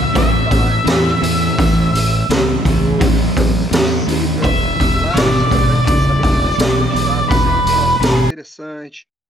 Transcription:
0.00 0.11 A2 medium
0.00 0.11 E3 medium
0.00 0.17 E5 medium
0.13 0.42 A1 medium
0.13 0.78 A2 medium
0.13 0.78 F#3 medium
0.13 kick loud
0.13 open hi-hat medium
0.18 2.27 E5 medium
0.51 0.78 A1 medium
0.51 kick medium
0.51 open hi-hat soft
0.85 1.13 E2 medium
0.85 1.18 A2 medium
0.85 1.18 E3 medium
0.85 snare loud
0.85 open hi-hat medium
1.22 1.49 E2 medium
1.22 1.54 A2 medium
1.22 1.54 E3 medium
1.22 open hi-hat soft
1.59 1.85 A1 medium
1.59 2.23 A2 medium
1.59 2.23 E3 medium
1.59 kick loud
1.59 open hi-hat medium
1.93 2.20 A1 medium
1.93 open hi-hat medium
2.29 2.56 C#2 medium
2.29 2.62 A2 medium
2.29 2.62 E3 medium
2.29 snare loud
2.29 open hi-hat medium
2.65 2.92 C#2 medium
2.65 2.97 A2 medium
2.65 2.97 E3 medium
2.65 kick medium
2.65 open hi-hat soft
2.99 3.28 A1 medium
2.99 3.64 A2 medium
2.99 3.65 F#3 medium
2.99 kick loud
2.99 open hi-hat medium
3.37 3.64 A1 medium
3.37 kick medium
3.37 open hi-hat medium
3.71 3.99 E2 medium
3.71 4.04 A2 medium
3.71 4.04 E3 medium
3.71 snare loud
3.71 open hi-hat medium
4.07 4.35 D#2 medium
4.07 4.40 A2 medium
4.07 4.40 E3 medium
4.07 open hi-hat soft
4.43 4.71 E1 medium
4.43 5.08 E2 medium
4.43 5.08 B2 medium
4.43 5.17 E5 medium
4.43 kick loud
4.43 open hi-hat medium
4.80 5.07 E1 medium
4.80 kick medium
4.80 open hi-hat soft
5.13 5.42 G#1 medium
5.13 5.47 E2 medium
5.13 5.48 B2 medium
5.13 5.84 D5 medium
5.13 open hi-hat medium
5.18 snare loud
5.50 5.78 G#1 medium
5.50 5.83 E2 medium
5.50 5.83 B2 medium
5.50 kick medium
5.50 open hi-hat soft
5.86 6.14 E1 medium
5.86 6.51 E2 medium
5.86 6.51 C#3 medium
5.86 7.28 D5 medium
5.86 kick loud
5.86 open hi-hat medium
6.23 6.50 E1 medium
6.23 kick medium
6.23 open hi-hat soft
6.58 6.85 B1 medium
6.58 6.90 E2 medium
6.58 6.91 B2 medium
6.58 snare loud
6.58 open hi-hat medium
6.93 7.21 B1 medium
6.93 7.26 E2 medium
6.93 7.26 B2 medium
6.93 open hi-hat soft
7.29 7.57 E1 medium
7.29 7.94 E2 medium
7.29 7.95 B2 medium
7.29 7.97 B4 medium
7.29 kick loud
7.29 open hi-hat medium
7.64 7.92 E1 medium
7.64 open hi-hat soft
7.99 8.27 G#1 medium
7.99 8.30 E2 medium
7.99 8.30 B2 medium
7.99 8.30 G#4 medium
7.99 open hi-hat medium
8.04 snare loud

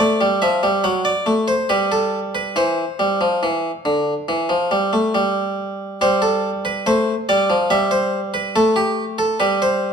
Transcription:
0.00 0.20 A3 medium
0.00 0.26 D5 medium
0.21 0.41 G3 medium
0.42 0.63 F3 medium
0.42 0.68 E5 medium
0.63 0.84 G3 medium
0.84 1.11 F#3 medium
0.84 1.05 F#5 medium
1.05 1.32 D5 medium
1.26 1.53 A3 medium
1.48 1.69 C5 medium
1.69 2.54 G3 medium
1.69 1.91 B4 medium
1.92 2.18 A4 medium
2.35 2.56 B4 medium
2.56 2.83 E3 medium
2.56 5.55 C5 medium
2.99 3.20 G3 medium
3.21 3.42 F3 medium
3.43 3.70 E3 medium
3.85 4.12 D3 medium
4.29 4.50 E3 medium
4.49 4.71 F3 medium
4.71 4.93 G3 medium
4.93 5.14 A3 medium
5.15 5.99 G3 medium
6.01 6.85 G3 medium
6.01 6.23 C5 loud
6.22 6.49 A4 medium
6.65 6.86 B4 medium
6.86 7.13 A3 medium
6.86 7.13 C5 medium
7.29 7.50 G3 medium
7.29 7.56 D5 medium
7.50 7.71 F3 medium
7.70 8.54 G3 medium
7.70 7.92 E5 loud
7.91 8.18 C5 medium
8.34 8.55 B4 medium
8.56 9.39 A3 medium
8.56 8.77 A4 medium
8.76 9.03 G4 medium
9.18 9.40 A4 medium
9.40 9.93 G3 medium
9.40 9.61 B4 loud
9.62 9.89 C5 medium

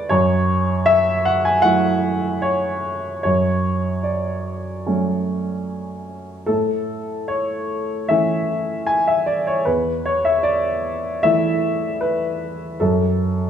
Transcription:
0.00 0.11 A3 medium
0.00 0.11 B3 medium
0.00 0.12 E4 medium
0.00 0.11 B4 loud
0.00 0.09 C#5 loud
0.00 0.11 D5 loud
0.09 3.21 F#2 medium
0.09 0.87 C#5 loud
0.86 1.25 E5 loud
1.25 1.45 F#5 loud
1.45 1.65 G#5 medium
1.62 3.20 F#3 medium
1.62 3.20 A3 medium
1.62 3.20 E4 medium
1.62 2.42 F#5 loud
2.42 3.22 C#5 medium
3.23 6.45 F#2 medium
3.23 4.05 C#5 medium
4.03 6.07 D5 medium
4.86 6.45 F#3 soft
4.86 6.45 A3 soft
4.86 6.45 C#4 soft
6.46 9.62 A2 medium
6.46 7.28 A4 medium
7.28 8.08 C#5 medium
8.09 9.63 E3 soft
8.09 9.63 A3 soft
8.09 9.63 C#4 soft
8.09 8.88 E5 medium
8.87 9.07 G#5 medium
9.07 9.27 E5 medium
9.26 9.46 D5 medium
9.47 9.66 C#5 medium
9.65 12.76 E2 medium
9.65 10.05 B4 medium
10.06 10.25 C#5 medium
10.25 10.45 E5 medium
10.43 11.23 D5 medium
11.23 12.76 E3 soft
11.23 12.77 A3 medium
11.23 12.77 E4 medium
11.23 12.01 E5 medium
12.01 12.80 B4 medium
12.80 13.50 F#2 medium
12.80 13.50 A4 medium

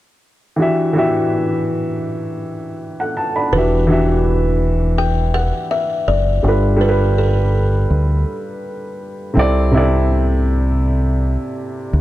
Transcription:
0.56 0.82 E3 medium
0.56 0.83 D4 medium
0.56 0.83 F#4 medium
0.61 0.84 G4 medium
0.61 0.85 E5 medium
0.93 1.88 E3 medium
0.93 1.89 D4 medium
0.93 1.90 F#4 medium
0.98 1.91 G4 medium
0.98 1.91 E5 medium
3.00 3.15 A4 soft
3.00 3.15 F#5 medium
3.17 3.35 A5 medium
3.36 3.70 D5 soft
3.36 3.70 B5 medium
3.52 5.51 E1 loud
3.52 3.76 E3 medium
3.52 3.77 D4 medium
3.52 3.78 F#4 medium
3.52 5.03 B4 medium
3.57 3.79 G4 medium
3.57 3.79 E5 medium
3.87 4.81 E3 medium
3.87 4.82 D4 medium
3.87 4.83 F#4 medium
3.87 4.83 G4 medium
3.92 4.84 E5 medium
4.98 5.36 G5 loud
5.34 5.72 F#5 loud
5.71 6.05 E5 medium
6.08 6.41 F#1 medium
6.08 6.83 D5 medium
6.43 7.86 G1 loud
6.43 6.68 G3 medium
6.43 6.68 D4 medium
6.43 6.69 F4 medium
6.47 6.70 A4 medium
6.47 6.71 B4 medium
6.77 7.73 G3 medium
6.77 7.73 D4 medium
6.77 7.74 F4 medium
6.81 7.75 A4 medium
6.81 6.88 A#4 medium
6.81 7.18 B4 medium
6.89 7.79 B4 medium
7.18 8.97 A4 medium
7.90 8.23 D2 medium
9.33 11.36 C2 loud
9.33 9.60 C3 medium
9.33 9.60 C4 medium
9.33 9.61 E4 medium
9.38 9.62 A4 medium
9.38 9.62 D5 loud
9.71 10.66 C3 medium
9.71 10.67 C4 medium
9.71 10.68 E4 medium
9.76 10.69 A4 medium
9.76 10.69 D5 medium
11.93 12.00 D2 medium

